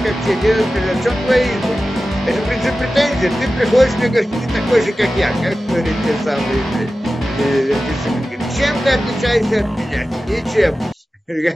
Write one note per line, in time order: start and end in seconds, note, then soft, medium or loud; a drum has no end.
0.00 0.87 B3 medium
0.00 1.53 B3 loud
0.07 0.29 B1 medium
0.07 0.24 E2 medium
0.07 0.25 B2 loud
0.07 0.25 E3 loud
0.07 0.55 G#4 medium
0.07 0.61 G#5 loud
0.07 kick loud
0.07 ride medium
0.25 0.41 E2 loud
0.25 0.40 B2 medium
0.25 0.40 E3 loud
0.25 snare loud
0.41 0.52 E1 loud
0.41 0.57 E2 medium
0.41 0.58 B2 medium
0.41 0.59 E3 loud
0.41 kick loud
0.41 ride medium
0.57 0.69 E1 medium
0.57 0.76 E2 medium
0.57 0.75 B2 medium
0.57 0.74 E3 loud
0.57 0.89 C#4 medium
0.57 0.90 C#5 loud
0.57 snare loud
0.75 0.86 E1 loud
0.75 0.91 E2 medium
0.75 0.92 B2 loud
0.75 0.92 E3 loud
0.75 kick loud
0.75 ride medium
0.92 1.03 E1 medium
0.92 1.08 E2 medium
0.92 1.09 B2 loud
0.92 1.09 E3 loud
0.92 snare loud
1.10 1.21 G1 loud
1.10 1.26 G2 medium
1.10 1.26 D3 medium
1.10 1.25 G3 loud
1.10 1.41 D4 medium
1.10 1.42 D5 loud
1.10 kick loud
1.10 ride medium
1.26 1.37 G1 loud
1.26 1.42 G2 medium
1.26 1.43 D3 medium
1.26 1.43 G3 medium
1.26 snare loud
1.35 kick loud
1.43 1.55 G1 loud
1.43 1.61 G2 medium
1.43 1.60 D3 loud
1.43 1.60 G3 loud
1.43 kick loud
1.43 ride medium
1.60 1.71 G1 loud
1.60 1.76 G2 medium
1.60 1.77 D3 loud
1.60 1.78 G3 loud
1.60 1.77 E4 medium
1.60 1.80 E5 medium
1.60 snare loud
1.78 1.88 G1 loud
1.78 1.94 G2 medium
1.78 1.93 D3 loud
1.78 1.93 G3 loud
1.78 2.26 D4 medium
1.78 2.28 D5 loud
1.78 kick loud
1.78 ride medium
1.94 2.05 D2 medium
1.94 2.10 G2 medium
1.94 2.10 D3 medium
1.94 2.11 G3 loud
1.94 snare loud
2.11 2.22 G1 loud
2.11 2.27 G2 loud
2.11 2.27 D3 loud
2.11 2.26 G3 loud
2.11 kick loud
2.11 ride medium
2.27 2.39 D#2 medium
2.27 2.44 G2 medium
2.27 2.44 D3 medium
2.27 2.44 G3 loud
2.27 2.45 D4 medium
2.27 2.46 D5 medium
2.27 snare loud
2.45 2.55 E1 loud
2.45 2.61 E2 loud
2.45 2.60 B2 loud
2.45 2.60 E3 loud
2.45 3.44 E4 medium
2.45 3.44 E5 loud
2.45 kick loud
2.45 ride medium
2.61 2.72 E1 loud
2.61 2.78 E2 medium
2.61 2.79 B2 medium
2.61 2.79 E3 medium
2.61 snare loud
2.70 kick medium
2.79 3.00 B1 medium
2.79 2.96 E2 medium
2.79 2.95 B2 loud
2.79 2.95 E3 loud
2.79 kick loud
2.79 ride medium
2.96 3.11 E2 medium
2.96 3.11 B2 medium
2.96 3.12 E3 loud
2.96 snare loud
3.12 3.24 E1 loud
3.12 3.30 E2 loud
3.12 3.30 B2 loud
3.12 3.29 E3 loud
3.12 kick loud
3.12 ride medium
3.30 3.40 E1 medium
3.30 3.45 E2 medium
3.30 3.46 B2 loud
3.30 3.46 E3 loud
3.30 snare loud
3.46 3.57 E1 loud
3.46 3.64 E2 medium
3.46 3.63 B2 loud
3.46 3.62 E3 loud
3.46 3.51 G#3 loud
3.46 3.52 G#4 medium
3.46 kick loud
3.46 ride medium
3.63 3.74 E1 medium
3.63 3.79 E2 medium
3.63 3.80 B2 medium
3.63 3.80 E3 medium
3.63 4.34 G#3 medium
3.63 4.28 G#4 medium
3.63 snare loud
3.80 3.96 E1 loud
3.80 3.97 E2 medium
3.80 3.98 B2 loud
3.80 3.98 E3 loud
3.80 kick loud
3.80 crash medium
3.97 4.13 E1 medium
3.97 4.12 E2 medium
3.97 4.12 B2 medium
3.97 snare loud
4.14 muted picked electric bass stroke soft
4.14 muted distorted electric guitar stroke medium
4.14 muted overdriven electric guitar stroke medium
4.14 crash medium
4.31 4.47 E1 medium
4.31 4.46 E2 medium
4.31 4.46 B2 medium
4.31 4.36 D#4 loud
4.31 4.38 D#5 medium
4.31 snare loud
4.48 4.65 A1 loud
4.48 4.65 A2 loud
4.48 4.65 E3 loud
4.48 4.66 A3 loud
4.48 4.83 C#4 loud
4.48 4.81 C#5 medium
4.48 kick loud
4.48 crash medium
4.65 4.81 E1 loud
4.65 4.82 E2 loud
4.65 4.83 B2 loud
4.65 4.83 E3 loud
4.65 snare loud
4.83 crash medium
4.99 5.15 B1 loud
4.99 5.17 B2 medium
4.99 5.17 F#3 medium
4.99 5.35 B3 loud
4.99 5.18 B3 loud
4.99 5.32 B4 medium
4.99 snare loud
5.17 5.33 E1 loud
5.17 5.33 E2 medium
5.17 5.34 B2 loud
5.17 5.34 E3 loud
5.17 kick loud
5.17 crash medium
5.34 5.50 E1 medium
5.34 5.48 E2 medium
5.34 5.48 B2 medium
5.34 5.51 A3 medium
5.34 5.50 A4 medium
5.34 snare loud
5.51 6.15 G#3 medium
5.51 6.16 G#4 medium
5.51 muted picked electric bass stroke soft
5.51 muted distorted electric guitar stroke medium
5.51 muted overdriven electric guitar stroke medium
5.51 crash medium
5.68 5.84 E1 medium
5.68 5.82 E2 medium
5.68 5.82 B2 medium
5.68 snare loud
5.85 6.01 A1 loud
5.85 6.02 A2 medium
5.85 6.02 E3 loud
5.85 6.02 A3 loud
5.85 kick loud
5.85 crash medium
6.01 6.17 E1 loud
6.01 6.19 E2 medium
6.01 6.19 B2 medium
6.01 6.19 E3 loud
6.01 snare loud
6.19 6.35 G#3 loud
6.19 6.35 G#4 medium
6.19 crash medium
6.36 6.52 B1 medium
6.36 6.53 B2 medium
6.36 6.53 F#3 loud
6.36 7.06 G#3 loud
6.36 6.53 B3 loud
6.36 7.00 G#4 medium
6.36 snare loud
6.53 6.69 E1 loud
6.53 6.69 E2 medium
6.53 6.69 B2 medium
6.53 6.71 E3 medium
6.53 kick loud
6.53 crash medium
6.70 6.86 E1 medium
6.70 6.83 E2 medium
6.70 6.84 B2 medium
6.70 snare loud
6.87 muted distorted electric guitar stroke medium
6.87 muted overdriven electric guitar stroke medium
6.87 muted picked electric bass stroke soft
6.87 crash medium
7.04 7.20 E1 medium
7.04 7.18 E2 medium
7.04 7.18 B2 medium
7.04 7.20 D#4 loud
7.04 7.20 D#5 medium
7.04 snare loud
7.20 7.37 A1 loud
7.20 7.38 A2 medium
7.20 7.38 E3 loud
7.20 7.38 A3 loud
7.20 7.55 C#4 loud
7.20 7.52 C#5 medium
7.20 kick loud
7.20 crash medium
7.38 7.54 E1 medium
7.38 7.54 E2 medium
7.38 7.55 B2 medium
7.38 7.55 E3 loud
7.38 snare loud
7.55 crash medium
7.71 7.87 B1 loud
7.71 7.88 B2 medium
7.71 7.89 F#3 medium
7.71 8.07 B3 medium
7.71 7.89 B3 loud
7.71 8.03 B4 medium
7.71 snare loud
7.88 8.04 E1 loud
7.88 8.05 E2 medium
7.88 8.05 B2 medium
7.88 8.06 E3 loud
7.88 kick loud
7.88 crash medium
8.05 8.21 E1 medium
8.05 8.19 E2 medium
8.05 8.19 B2 medium
8.05 8.23 C#4 medium
8.05 8.21 C#5 medium
8.05 snare loud
8.22 8.93 B3 medium
8.22 8.87 B4 medium
8.22 muted picked electric bass stroke soft
8.22 muted overdriven electric guitar stroke medium
8.22 muted distorted electric guitar stroke medium
8.22 crash medium
8.39 8.55 E1 medium
8.39 8.53 E2 medium
8.39 8.53 B2 medium
8.39 snare loud
8.56 8.72 A1 loud
8.56 8.73 A2 medium
8.56 8.73 E3 loud
8.56 8.74 A3 loud
8.56 kick loud
8.56 crash medium
8.73 8.89 E1 medium
8.73 8.90 E2 medium
8.73 8.91 B2 loud
8.73 8.91 E3 loud
8.73 snare loud
8.90 9.22 F#1 loud
8.90 9.24 F#2 loud
8.90 9.24 C#3 loud
8.90 9.24 F#3 loud
8.90 9.08 G#3 medium
8.90 9.07 G#4 medium
8.90 kick loud
8.90 crash medium
9.08 9.73 G#3 medium
9.08 9.72 G#4 medium
9.08 snare medium
9.25 9.40 E1 medium
9.25 kick loud
9.25 open hi-hat medium
9.41 9.56 E1 medium
9.41 snare loud
9.59 9.74 A1 medium
9.59 kick loud
9.59 open hi-hat medium
9.76 9.91 E1 medium
9.76 snare loud
9.93 10.08 E2 medium
9.93 kick loud
9.93 open hi-hat medium
10.10 10.25 E1 medium
10.10 snare loud
10.28 10.42 E2 medium
10.28 kick loud
10.28 open hi-hat medium
10.44 10.59 E1 medium
10.44 snare loud
10.62 10.77 E1 medium
10.62 kick loud
10.62 open hi-hat medium
10.79 10.93 E1 medium
10.79 snare loud